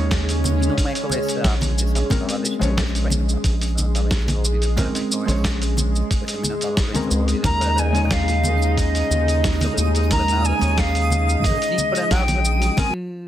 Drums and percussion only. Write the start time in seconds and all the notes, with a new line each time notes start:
0.11 kick, snare, open hi-hat, cabasa
0.29 open hi-hat, cabasa
0.44 high conga, cabasa
0.63 cabasa
0.78 kick, open hi-hat, cabasa
0.95 open hi-hat, cabasa
1.09 high conga, cabasa
1.29 open hi-hat, cabasa
1.44 kick, snare, open hi-hat, cabasa
1.61 open hi-hat, high conga, cabasa
1.78 cabasa
1.95 open hi-hat, cabasa
2.10 kick, open hi-hat, high conga, low conga, cabasa
2.29 open hi-hat, cabasa
2.45 cabasa
2.61 open hi-hat, high conga, cabasa
2.78 kick, snare, open hi-hat, cabasa
2.95 open hi-hat, cabasa
3.10 high conga, cabasa
3.29 cabasa
3.44 kick, open hi-hat, cabasa
3.61 open hi-hat, cabasa
3.78 high conga, cabasa
3.95 open hi-hat, cabasa
4.11 kick, snare, open hi-hat, cabasa
4.28 open hi-hat, high conga, cabasa
4.45 cabasa
4.62 open hi-hat, cabasa
4.77 kick, open hi-hat, high conga, low conga, cabasa
4.95 open hi-hat, cabasa
5.12 cabasa
5.28 open hi-hat, high conga, cabasa
5.44 kick, snare, open hi-hat, cabasa
5.62 open hi-hat, cabasa
5.77 high conga, cabasa
5.95 cabasa
6.11 kick, open hi-hat, cabasa
6.28 open hi-hat, cabasa
6.44 high conga, cabasa
6.61 open hi-hat, cabasa
6.77 kick, snare, open hi-hat, cabasa
6.95 open hi-hat, high conga, cabasa
7.11 cabasa
7.28 open hi-hat, cabasa
7.44 kick, open hi-hat, high conga, low conga, cabasa
7.61 open hi-hat, cabasa
7.78 cabasa
7.94 open hi-hat, high conga, cabasa
8.11 kick, snare, open hi-hat, cabasa
8.28 open hi-hat, cabasa
8.44 high conga, cabasa
8.62 cabasa
8.77 kick, open hi-hat, cabasa
8.95 open hi-hat, cabasa
9.11 high conga, cabasa
9.28 open hi-hat, cabasa
9.44 kick, snare, open hi-hat, cabasa
9.61 open hi-hat, high conga, cabasa
9.78 cabasa
9.95 open hi-hat, cabasa
10.11 kick, open hi-hat, high conga, low conga, cabasa
10.28 open hi-hat, cabasa
10.45 cabasa
10.61 open hi-hat, high conga, cabasa
10.78 kick, snare, open hi-hat, cabasa
10.95 open hi-hat, cabasa
11.10 high conga, cabasa
11.29 cabasa
11.44 kick, open hi-hat, cabasa
11.62 open hi-hat, cabasa
11.78 high conga, cabasa
11.95 open hi-hat, cabasa
12.11 kick, snare, open hi-hat, cabasa
12.28 open hi-hat, high conga, cabasa
12.45 cabasa
12.62 open hi-hat, cabasa
12.77 kick, open hi-hat, high conga, low conga, cabasa